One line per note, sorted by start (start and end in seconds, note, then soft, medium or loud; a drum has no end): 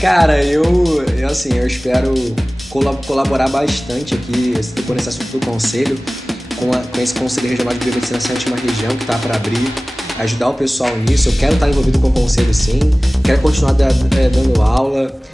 0.09 closed hi-hat soft
0.20 kick loud
0.20 snare medium
0.20 closed hi-hat medium
0.31 closed hi-hat medium
0.42 open hi-hat medium
0.53 closed hi-hat medium
0.64 kick loud
0.64 snare medium
0.64 closed hi-hat medium
0.75 closed hi-hat soft
0.86 open hi-hat loud
0.96 closed hi-hat soft
1.07 kick loud
1.07 snare medium
1.07 closed hi-hat medium
1.18 closed hi-hat soft
1.29 open hi-hat medium
1.40 closed hi-hat medium
1.51 kick loud
1.51 snare medium
1.51 closed hi-hat medium
1.62 closed hi-hat soft
1.73 open hi-hat loud
1.83 closed hi-hat soft
1.94 kick loud
1.94 snare medium
1.94 closed hi-hat medium
2.05 closed hi-hat soft
2.16 open hi-hat loud
2.27 closed hi-hat soft
2.38 kick loud
2.38 snare medium
2.38 closed hi-hat medium
2.49 closed hi-hat soft
2.59 open hi-hat loud
2.70 closed hi-hat soft
2.81 kick loud
2.81 snare medium
2.81 closed hi-hat medium
2.92 closed hi-hat soft
3.03 open hi-hat medium
3.14 closed hi-hat soft
3.25 kick loud
3.25 snare medium
3.25 closed hi-hat medium
3.36 closed hi-hat medium
3.46 open hi-hat loud
3.57 closed hi-hat soft
3.68 kick loud
3.68 snare medium
3.68 closed hi-hat medium
3.79 closed hi-hat soft
3.90 open hi-hat loud
4.01 closed hi-hat soft
4.12 kick loud
4.12 snare medium
4.12 closed hi-hat medium
4.23 closed hi-hat soft
4.33 snare medium
4.33 open hi-hat loud
4.44 closed hi-hat soft
4.55 kick loud
4.55 snare medium
4.55 closed hi-hat medium
4.66 closed hi-hat soft
4.77 snare medium
4.77 open hi-hat medium
4.88 closed hi-hat soft
4.88 mid tom medium
4.99 kick loud
4.99 snare medium
4.99 closed hi-hat medium
5.09 closed hi-hat soft
5.20 snare medium
5.20 open hi-hat loud
5.31 closed hi-hat soft
5.42 kick loud
5.42 snare medium
5.42 closed hi-hat medium
5.53 closed hi-hat soft
5.64 snare medium
5.64 open hi-hat loud
5.75 closed hi-hat soft
5.86 kick loud
5.86 snare medium
5.86 closed hi-hat medium
5.96 closed hi-hat medium
6.07 snare medium
6.07 open hi-hat loud
6.18 closed hi-hat medium
6.29 kick loud
6.29 snare medium
6.29 closed hi-hat medium
6.40 closed hi-hat medium
6.51 snare medium
6.51 open hi-hat medium
6.62 closed hi-hat medium
6.62 mid tom medium
6.73 kick loud
6.73 snare medium
6.73 closed hi-hat medium
6.83 closed hi-hat medium
6.94 snare medium
6.94 open hi-hat loud
7.05 closed hi-hat soft
7.16 kick loud
7.16 snare medium
7.16 closed hi-hat medium
7.27 closed hi-hat medium
7.38 snare medium
7.38 open hi-hat medium
7.49 closed hi-hat medium
7.49 mid tom medium
7.59 kick loud
7.59 snare medium
7.59 closed hi-hat medium
7.70 snare medium
7.70 closed hi-hat medium
7.81 snare medium
7.81 open hi-hat loud
7.92 snare medium
7.92 closed hi-hat medium
8.03 kick loud
8.03 snare medium
8.03 closed hi-hat medium
8.14 snare medium
8.14 closed hi-hat medium
8.25 snare medium
8.25 open hi-hat medium
8.36 snare medium
8.36 closed hi-hat medium
8.36 mid tom medium
8.46 kick loud
8.46 snare medium
8.46 closed hi-hat loud
8.57 snare medium
8.57 closed hi-hat medium
8.68 snare loud
8.68 open hi-hat loud
8.79 snare medium
8.79 closed hi-hat medium
8.90 kick loud
8.90 snare loud
8.90 closed hi-hat loud
9.01 snare medium
9.01 closed hi-hat medium
9.12 snare loud
9.12 open hi-hat medium
9.23 snare medium
9.23 closed hi-hat medium
9.33 kick loud
9.33 snare loud
9.33 closed hi-hat loud
9.44 snare medium
9.44 closed hi-hat medium
9.44 mid tom medium
9.55 snare loud
9.55 open hi-hat loud
9.66 snare medium
9.66 closed hi-hat medium
9.77 kick loud
9.77 snare loud
9.77 closed hi-hat loud
9.88 snare medium
9.88 closed hi-hat medium
9.99 snare loud
9.99 open hi-hat medium
10.10 snare medium
10.10 closed hi-hat medium
10.10 mid tom medium
10.86 clap loud
11.07 kick loud
11.07 closed hi-hat medium
11.07 crash loud
11.07 ride medium
11.18 11.27 E1 medium
11.18 closed hi-hat medium
11.29 11.38 E1 loud
11.29 open hi-hat loud
11.40 11.49 E1 medium
11.40 closed hi-hat medium
11.51 kick loud
11.51 snare loud
11.51 closed hi-hat loud
11.51 ride medium
11.62 11.70 E1 medium
11.62 closed hi-hat medium
11.72 11.81 E1 loud
11.72 open hi-hat medium
11.83 11.92 E1 medium
11.83 closed hi-hat medium
11.83 mid tom medium
11.94 kick loud
11.94 closed hi-hat medium
11.94 mid tom medium
11.94 ride medium
12.05 12.14 E1 medium
12.05 closed hi-hat medium
12.16 12.25 E1 loud
12.16 open hi-hat loud
12.16 mid tom medium
12.27 12.36 E1 medium
12.27 closed hi-hat medium
12.38 kick loud
12.38 snare loud
12.38 closed hi-hat loud
12.38 ride medium
12.49 12.57 E1 medium
12.49 closed hi-hat medium
12.59 12.68 E1 loud
12.59 open hi-hat medium
12.70 12.79 E1 medium
12.70 closed hi-hat medium
12.81 kick loud
12.81 closed hi-hat medium
12.81 ride medium
12.92 13.01 C2 medium
12.92 closed hi-hat medium
13.03 13.12 C2 loud
13.03 snare soft
13.03 open hi-hat loud
13.14 13.23 C2 loud
13.14 closed hi-hat medium
13.25 kick loud
13.25 snare loud
13.25 closed hi-hat medium
13.25 ride medium
13.36 13.44 C2 medium
13.36 closed hi-hat medium
13.46 13.55 C2 loud
13.46 open hi-hat loud
13.57 13.66 C2 medium
13.57 closed hi-hat medium
13.57 mid tom medium
13.68 kick loud
13.68 closed hi-hat medium
13.68 ride medium
13.79 13.88 C2 medium
13.79 closed hi-hat medium
13.90 13.99 C2 loud
13.90 open hi-hat loud
13.90 mid tom medium
14.01 14.10 C2 medium
14.01 closed hi-hat medium
14.12 kick loud
14.12 snare loud
14.12 closed hi-hat loud
14.12 ride medium
14.23 14.31 C2 medium
14.23 closed hi-hat medium
14.23 mid tom medium
14.33 14.42 C2 loud
14.33 open hi-hat loud
14.44 14.53 C2 medium
14.44 closed hi-hat medium
14.55 kick loud
14.55 closed hi-hat medium
14.55 ride medium
14.66 14.75 G1 medium
14.66 closed hi-hat medium